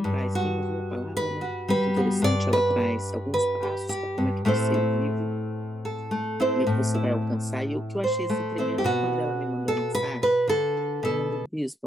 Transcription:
0, 0, Header, 1, 2, 480
1, 0, Start_track
1, 0, Key_signature, 1, "major"
1, 0, Tempo, 551471
1, 41, Time_signature, 4, 2, 24, 8
1, 5322, Tempo, 546448
1, 10015, End_track
2, 0, Start_track
2, 0, Title_t, "Nylon-string guitar"
2, 0, Program_c, 0, 24
2, 0, Note_on_c, 0, 55, 69
2, 36, Note_on_c, 0, 43, 74
2, 307, Note_on_c, 0, 66, 76
2, 333, Note_off_c, 0, 55, 0
2, 1015, Note_on_c, 0, 71, 106
2, 1218, Note_off_c, 0, 66, 0
2, 1229, Note_on_c, 0, 66, 49
2, 1466, Note_on_c, 0, 55, 72
2, 1472, Note_off_c, 0, 71, 0
2, 1482, Note_on_c, 0, 71, 97
2, 1705, Note_off_c, 0, 66, 0
2, 1709, Note_on_c, 0, 59, 49
2, 1716, Note_on_c, 0, 66, 48
2, 1917, Note_off_c, 0, 55, 0
2, 1919, Note_off_c, 0, 59, 0
2, 1921, Note_off_c, 0, 43, 0
2, 1923, Note_off_c, 0, 66, 0
2, 1932, Note_on_c, 0, 43, 77
2, 1949, Note_off_c, 0, 71, 0
2, 1952, Note_on_c, 0, 74, 122
2, 2190, Note_off_c, 0, 74, 0
2, 2201, Note_on_c, 0, 71, 101
2, 2894, Note_off_c, 0, 71, 0
2, 2905, Note_on_c, 0, 71, 97
2, 3158, Note_on_c, 0, 67, 51
2, 3377, Note_off_c, 0, 67, 0
2, 3384, Note_off_c, 0, 71, 0
2, 3388, Note_on_c, 0, 67, 75
2, 3627, Note_off_c, 0, 43, 0
2, 3636, Note_on_c, 0, 43, 62
2, 3869, Note_off_c, 0, 43, 0
2, 3873, Note_off_c, 0, 67, 0
2, 3873, Note_on_c, 0, 45, 77
2, 3881, Note_on_c, 0, 57, 63
2, 3885, Note_on_c, 0, 60, 61
2, 3890, Note_on_c, 0, 64, 62
2, 3901, Note_on_c, 0, 72, 62
2, 4122, Note_off_c, 0, 64, 0
2, 4126, Note_on_c, 0, 64, 54
2, 5088, Note_off_c, 0, 72, 0
2, 5092, Note_on_c, 0, 69, 59
2, 5315, Note_off_c, 0, 57, 0
2, 5319, Note_on_c, 0, 57, 67
2, 5560, Note_off_c, 0, 60, 0
2, 5565, Note_off_c, 0, 64, 0
2, 5571, Note_on_c, 0, 60, 63
2, 5575, Note_on_c, 0, 64, 64
2, 5582, Note_off_c, 0, 69, 0
2, 5586, Note_on_c, 0, 72, 72
2, 5772, Note_off_c, 0, 45, 0
2, 5778, Note_off_c, 0, 60, 0
2, 5780, Note_off_c, 0, 64, 0
2, 5785, Note_off_c, 0, 72, 0
2, 5806, Note_on_c, 0, 45, 79
2, 6049, Note_on_c, 0, 64, 47
2, 7010, Note_on_c, 0, 72, 51
2, 7234, Note_off_c, 0, 57, 0
2, 7237, Note_on_c, 0, 57, 64
2, 7484, Note_off_c, 0, 64, 0
2, 7485, Note_off_c, 0, 72, 0
2, 7489, Note_on_c, 0, 60, 49
2, 7495, Note_on_c, 0, 64, 49
2, 7502, Note_on_c, 0, 72, 50
2, 7662, Note_off_c, 0, 72, 0
2, 7666, Note_on_c, 0, 67, 68
2, 7692, Note_off_c, 0, 57, 0
2, 7693, Note_off_c, 0, 45, 0
2, 7696, Note_off_c, 0, 60, 0
2, 7699, Note_off_c, 0, 64, 0
2, 7719, Note_on_c, 0, 47, 80
2, 7724, Note_off_c, 0, 67, 0
2, 7729, Note_on_c, 0, 66, 99
2, 8454, Note_on_c, 0, 69, 95
2, 8684, Note_off_c, 0, 69, 0
2, 8688, Note_on_c, 0, 71, 112
2, 8921, Note_off_c, 0, 66, 0
2, 8922, Note_off_c, 0, 71, 0
2, 8937, Note_on_c, 0, 71, 97
2, 9152, Note_on_c, 0, 50, 65
2, 9156, Note_off_c, 0, 47, 0
2, 9165, Note_off_c, 0, 71, 0
2, 9169, Note_on_c, 0, 69, 100
2, 9606, Note_off_c, 0, 50, 0
2, 9639, Note_on_c, 0, 47, 80
2, 9644, Note_off_c, 0, 69, 0
2, 9655, Note_on_c, 0, 69, 88
2, 10015, Note_off_c, 0, 47, 0
2, 10015, Note_off_c, 0, 69, 0
2, 10015, End_track
0, 0, End_of_file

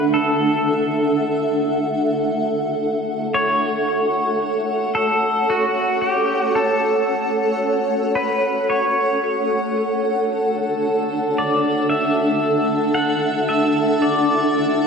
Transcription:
0, 0, Header, 1, 4, 480
1, 0, Start_track
1, 0, Key_signature, 2, "major"
1, 0, Tempo, 1071429
1, 50, Time_signature, 3, 2, 24, 8
1, 6660, End_track
2, 0, Start_track
2, 0, Title_t, "Synth texture"
2, 0, Program_c, 0, 99
2, 4360, Note_on_c, 0, 69, 78
2, 4365, Note_on_c, 0, 81, 75
2, 6660, Note_off_c, 0, 69, 0
2, 6660, Note_off_c, 0, 81, 0
2, 6660, End_track
3, 0, Start_track
3, 0, Title_t, "Ambient pad"
3, 0, Program_c, 1, 92
3, 0, Note_on_c, 1, 62, 71
3, 0, Note_on_c, 1, 69, 67
3, 0, Note_on_c, 1, 76, 75
3, 0, Note_on_c, 1, 78, 85
3, 1487, Note_off_c, 1, 62, 0
3, 1796, Note_on_c, 1, 73, 73
3, 2407, Note_off_c, 1, 76, 0
3, 4365, Note_on_c, 1, 62, 90
3, 5040, Note_off_c, 1, 73, 0
3, 5148, Note_on_c, 1, 76, 88
3, 6660, Note_off_c, 1, 62, 0
3, 6660, Note_off_c, 1, 69, 0
3, 6660, Note_off_c, 1, 76, 0
3, 6660, Note_off_c, 1, 78, 0
3, 6660, End_track
4, 0, Start_track
4, 0, Title_t, "Pedal steel guitar"
4, 0, Program_c, 2, 26
4, 0, Note_on_c, 2, 71, 94
4, 62, Note_on_c, 2, 69, 79
4, 69, Note_off_c, 2, 71, 0
4, 758, Note_off_c, 2, 69, 0
4, 1498, Note_on_c, 2, 73, 105
4, 2196, Note_off_c, 2, 73, 0
4, 2217, Note_on_c, 2, 69, 86
4, 2461, Note_off_c, 2, 69, 0
4, 2463, Note_on_c, 2, 66, 87
4, 2695, Note_on_c, 2, 67, 77
4, 2704, Note_off_c, 2, 66, 0
4, 2874, Note_off_c, 2, 67, 0
4, 2874, Note_on_c, 2, 66, 77
4, 2934, Note_off_c, 2, 66, 0
4, 2936, Note_on_c, 2, 69, 92
4, 3651, Note_off_c, 2, 69, 0
4, 3653, Note_on_c, 2, 71, 86
4, 3896, Note_on_c, 2, 73, 78
4, 3899, Note_off_c, 2, 71, 0
4, 4235, Note_off_c, 2, 73, 0
4, 5100, Note_on_c, 2, 74, 76
4, 5327, Note_off_c, 2, 74, 0
4, 5329, Note_on_c, 2, 76, 84
4, 5797, Note_off_c, 2, 76, 0
4, 5799, Note_on_c, 2, 78, 98
4, 6027, Note_off_c, 2, 78, 0
4, 6042, Note_on_c, 2, 76, 84
4, 6281, Note_on_c, 2, 74, 69
4, 6293, Note_off_c, 2, 76, 0
4, 6660, Note_off_c, 2, 74, 0
4, 6660, End_track
0, 0, End_of_file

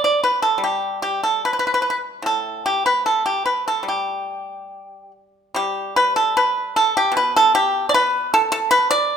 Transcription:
0, 0, Header, 1, 2, 480
1, 0, Start_track
1, 0, Tempo, 808625
1, 364, Time_signature, 2, 2, 24, 8
1, 2291, Tempo, 847458
1, 3251, Tempo, 792602
1, 5437, End_track
2, 0, Start_track
2, 0, Title_t, "Pipa"
2, 0, Program_c, 0, 105
2, 0, Note_on_c, 0, 47, 36
2, 25, Note_on_c, 0, 74, 66
2, 129, Note_off_c, 0, 74, 0
2, 140, Note_on_c, 0, 71, 62
2, 245, Note_off_c, 0, 71, 0
2, 252, Note_on_c, 0, 69, 62
2, 344, Note_on_c, 0, 55, 42
2, 359, Note_off_c, 0, 69, 0
2, 378, Note_on_c, 0, 67, 59
2, 590, Note_off_c, 0, 67, 0
2, 608, Note_on_c, 0, 67, 67
2, 715, Note_off_c, 0, 67, 0
2, 733, Note_on_c, 0, 69, 62
2, 833, Note_off_c, 0, 47, 0
2, 838, Note_off_c, 0, 69, 0
2, 861, Note_on_c, 0, 71, 65
2, 892, Note_off_c, 0, 71, 0
2, 909, Note_on_c, 0, 71, 46
2, 938, Note_off_c, 0, 71, 0
2, 945, Note_on_c, 0, 71, 55
2, 979, Note_off_c, 0, 71, 0
2, 991, Note_on_c, 0, 71, 47
2, 1024, Note_off_c, 0, 71, 0
2, 1033, Note_on_c, 0, 71, 55
2, 1068, Note_off_c, 0, 71, 0
2, 1080, Note_on_c, 0, 71, 46
2, 1114, Note_off_c, 0, 71, 0
2, 1128, Note_on_c, 0, 71, 52
2, 1160, Note_off_c, 0, 71, 0
2, 1320, Note_on_c, 0, 45, 48
2, 1342, Note_on_c, 0, 69, 62
2, 1560, Note_off_c, 0, 69, 0
2, 1577, Note_on_c, 0, 67, 63
2, 1684, Note_off_c, 0, 67, 0
2, 1697, Note_on_c, 0, 71, 64
2, 1795, Note_off_c, 0, 55, 0
2, 1803, Note_off_c, 0, 71, 0
2, 1816, Note_on_c, 0, 69, 57
2, 1922, Note_off_c, 0, 69, 0
2, 1933, Note_on_c, 0, 67, 52
2, 2041, Note_off_c, 0, 67, 0
2, 2051, Note_on_c, 0, 71, 56
2, 2162, Note_off_c, 0, 71, 0
2, 2182, Note_on_c, 0, 69, 58
2, 2273, Note_on_c, 0, 55, 38
2, 2290, Note_off_c, 0, 69, 0
2, 2305, Note_on_c, 0, 67, 46
2, 2771, Note_off_c, 0, 45, 0
2, 2999, Note_off_c, 0, 67, 0
2, 3239, Note_off_c, 0, 55, 0
2, 3246, Note_on_c, 0, 55, 52
2, 3254, Note_on_c, 0, 67, 69
2, 3482, Note_off_c, 0, 67, 0
2, 3499, Note_on_c, 0, 71, 80
2, 3611, Note_off_c, 0, 71, 0
2, 3618, Note_on_c, 0, 69, 73
2, 3729, Note_off_c, 0, 69, 0
2, 3744, Note_on_c, 0, 71, 77
2, 3962, Note_off_c, 0, 71, 0
2, 3983, Note_on_c, 0, 69, 73
2, 4091, Note_off_c, 0, 69, 0
2, 4107, Note_on_c, 0, 67, 74
2, 4197, Note_on_c, 0, 47, 56
2, 4214, Note_off_c, 0, 67, 0
2, 4228, Note_on_c, 0, 71, 78
2, 4334, Note_off_c, 0, 71, 0
2, 4347, Note_on_c, 0, 69, 85
2, 4454, Note_off_c, 0, 69, 0
2, 4458, Note_on_c, 0, 67, 78
2, 4640, Note_off_c, 0, 67, 0
2, 4667, Note_on_c, 0, 74, 73
2, 4691, Note_off_c, 0, 55, 0
2, 4696, Note_off_c, 0, 74, 0
2, 4698, Note_on_c, 0, 71, 87
2, 4917, Note_off_c, 0, 71, 0
2, 4936, Note_on_c, 0, 69, 90
2, 5039, Note_off_c, 0, 69, 0
2, 5046, Note_on_c, 0, 69, 90
2, 5160, Note_off_c, 0, 69, 0
2, 5161, Note_on_c, 0, 71, 90
2, 5278, Note_off_c, 0, 71, 0
2, 5280, Note_on_c, 0, 74, 98
2, 5437, Note_off_c, 0, 47, 0
2, 5437, Note_off_c, 0, 74, 0
2, 5437, End_track
0, 0, End_of_file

